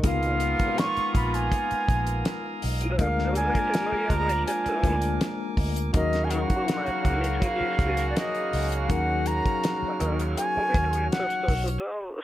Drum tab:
HH |xxxxxxxxxxxxx-ox|x-xxx-xxxxxxx-ox|xxxxxxxxx-xxxxox|x-xxx-xxx-xxxxox|
SD |----o-------o---|-o--o-------o---|-o--o-------o---|----o-------o---|
BD |o--o--o-o-o-----|o--o--o---o---o-|o--o--o-o-o-----|o--o------o---o-|